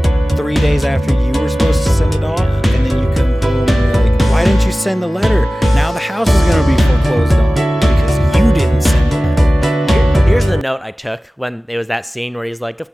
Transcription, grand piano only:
0.04 0.78 D3 medium
0.04 0.23 D4 loud
0.04 0.23 B4 medium
0.04 0.23 C#5 loud
0.29 0.48 D4 medium
0.29 0.49 B4 medium
0.29 0.49 C#5 medium
0.55 0.74 D4 medium
0.55 0.75 B4 medium
0.55 0.75 C#5 medium
0.81 1.00 D4 medium
0.81 1.01 B4 medium
0.81 1.01 C#5 medium
1.07 1.26 D4 medium
1.07 1.27 B4 medium
1.07 1.27 C#5 medium
1.33 1.52 D4 loud
1.33 1.53 B4 medium
1.33 1.53 C#5 loud
1.59 1.78 D4 loud
1.59 1.78 B4 medium
1.59 1.79 C#5 loud
1.85 2.60 G2 medium
1.85 2.27 E4 medium
1.85 2.28 G4 medium
1.85 2.28 B4 loud
2.37 2.56 E4 medium
2.37 2.56 G4 medium
2.37 2.57 C#5 medium
2.63 2.82 E4 medium
2.63 2.83 G4 medium
2.63 2.83 B4 medium
2.89 3.08 E4 medium
2.89 3.09 G4 medium
2.89 3.09 C#5 medium
3.16 3.35 E4 medium
3.16 3.35 G4 medium
3.16 3.35 B4 medium
3.42 3.60 E4 loud
3.42 3.61 G4 medium
3.42 3.61 B4 loud
3.66 3.86 E4 loud
3.66 3.86 G4 loud
3.66 3.87 D5 loud
3.93 4.18 A2 medium
3.93 4.18 C#4 medium
3.93 4.18 A4 medium
3.93 4.19 B4 loud
4.19 4.37 A2 loud
4.19 4.37 C#4 loud
4.19 4.37 A4 medium
4.19 4.38 B4 loud
4.45 4.63 C#4 medium
4.45 4.63 A4 medium
4.45 4.64 B4 medium
5.22 5.40 C#4 loud
5.22 5.41 A4 medium
5.22 5.41 B4 medium
5.22 5.41 B5 loud
5.62 5.80 C#4 medium
5.62 5.80 A4 loud
5.62 5.80 B4 medium
5.62 5.80 A5 medium
6.26 7.01 D3 medium
6.26 6.45 E4 loud
6.26 6.45 F#4 loud
6.26 6.45 A4 loud
6.26 6.46 D5 loud
6.52 6.71 E4 medium
6.52 6.71 F#4 medium
6.52 6.72 A4 medium
6.52 6.72 C#5 loud
6.78 6.97 E4 medium
6.78 6.97 F#4 medium
6.78 6.98 A4 medium
6.78 6.98 D5 medium
7.04 7.23 E4 medium
7.04 7.23 F#4 medium
7.04 7.23 A4 medium
7.04 7.24 D5 loud
7.30 7.49 E4 medium
7.30 7.49 F#4 medium
7.30 7.49 A4 medium
7.30 7.49 C#5 loud
7.56 7.75 E4 loud
7.56 7.75 F#4 loud
7.56 7.75 A4 loud
7.56 7.75 E5 loud
7.81 8.00 E4 loud
7.81 8.01 F#4 loud
7.81 8.01 A4 loud
7.81 8.01 D5 loud
8.07 8.26 E4 medium
8.07 8.26 F#4 medium
8.07 8.27 A4 medium
8.07 8.27 D5 loud
8.33 9.07 D3 medium
8.33 8.52 D4 loud
8.33 8.52 F#4 loud
8.33 8.53 B4 loud
8.33 8.53 C#5 loud
8.59 8.78 D4 medium
8.59 8.78 F#4 medium
8.59 8.78 B4 medium
8.59 8.78 E5 medium
8.84 9.03 D4 medium
8.84 9.04 F#4 medium
8.84 9.04 B4 medium
8.84 9.04 D5 medium
9.10 9.29 D4 medium
9.10 9.30 F#4 medium
9.10 9.30 B4 medium
9.10 9.30 E5 loud
9.36 9.55 D4 medium
9.36 9.55 F#4 medium
9.36 9.56 B4 medium
9.36 9.56 D5 loud
9.61 9.81 D4 loud
9.61 9.81 F#4 medium
9.61 9.81 B4 loud
9.61 9.82 E5 loud
9.87 10.07 D4 loud
9.87 10.07 F#4 medium
9.87 10.07 B4 medium
9.87 10.07 C#5 loud
10.14 10.61 G2 medium
10.14 10.56 E4 loud
10.14 10.56 G4 medium
10.14 10.56 B4 medium
10.14 10.56 D5 loud

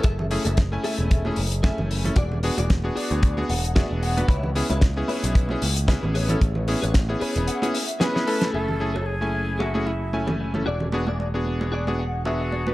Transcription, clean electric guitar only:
0.03 0.25 G#4 loud
0.03 0.25 A4 loud
0.03 0.26 E5 loud
0.45 0.57 G#4 medium
0.45 0.58 A4 medium
0.45 0.58 E5 medium
0.71 muted clean electric guitar stroke soft
0.84 1.25 G#4 medium
0.84 1.25 A4 medium
0.84 1.26 E5 medium
1.63 1.78 G#4 medium
1.63 1.78 A4 medium
1.63 1.79 E5 medium
1.90 muted clean electric guitar stroke soft
2.16 2.37 F#4 loud
2.16 2.37 G#4 loud
2.16 2.38 D5 loud
2.57 2.70 F#4 medium
2.57 2.70 G#4 medium
2.57 2.70 D5 loud
2.84 muted clean electric guitar stroke soft
2.96 3.37 F#4 medium
2.96 3.38 G#4 medium
2.96 3.38 D5 loud
3.50 3.74 F#5 medium
3.75 3.90 F#4 medium
3.75 3.91 G#4 medium
3.75 3.91 D5 loud
3.75 4.01 E5 medium
4.02 4.28 F#5 medium
4.02 muted clean electric guitar stroke soft
4.28 4.49 E4 loud
4.28 4.50 B4 loud
4.28 4.50 C#5 loud
4.70 4.82 E4 medium
4.70 4.83 B4 medium
4.70 4.83 C#5 medium
4.96 muted clean electric guitar stroke soft
5.08 5.50 E4 medium
5.08 5.50 B4 medium
5.08 5.51 C#5 loud
5.88 6.03 E4 medium
5.88 6.03 B4 medium
5.88 6.04 E5 medium
6.14 6.68 G#4 medium
6.14 6.68 B4 medium
6.14 6.69 C#5 loud
6.82 6.94 G#4 medium
6.82 6.95 B4 medium
6.82 6.95 C#5 loud
7.08 muted clean electric guitar stroke soft
7.21 7.62 G#4 medium
7.21 7.62 B4 medium
7.21 7.63 C#5 loud
7.47 7.72 F#5 medium
7.74 7.99 E5 medium
8.00 8.15 G#4 medium
8.00 8.15 B4 medium
8.00 8.16 C#5 medium
8.00 8.26 G#5 medium
8.27 8.52 A5 medium
8.27 muted clean electric guitar stroke soft
8.53 8.74 G#4 medium
8.53 8.75 A4 medium
8.53 8.75 E5 loud
8.94 9.14 G#4 medium
8.94 9.14 A4 medium
8.94 9.15 C#5 medium
9.33 muted clean electric guitar stroke soft
9.59 9.74 G#4 medium
9.59 9.75 A4 medium
9.59 9.75 E5 medium
9.86 muted clean electric guitar stroke soft
10.27 muted clean electric guitar stroke medium
10.39 muted clean electric guitar stroke soft
10.66 10.87 F#4 loud
10.66 10.87 G#4 medium
10.66 10.88 D5 loud
11.07 11.26 F#4 medium
11.07 11.27 G#4 medium
11.07 11.27 D5 medium
11.45 muted clean electric guitar stroke soft
11.72 11.87 F#4 medium
11.72 11.87 G#4 medium
11.72 11.88 D5 medium
11.99 12.24 F#5 medium
11.99 muted clean electric guitar stroke soft
12.26 12.51 E5 medium
12.40 muted clean electric guitar stroke medium
12.52 12.55 D5 medium
12.52 muted clean electric guitar stroke soft

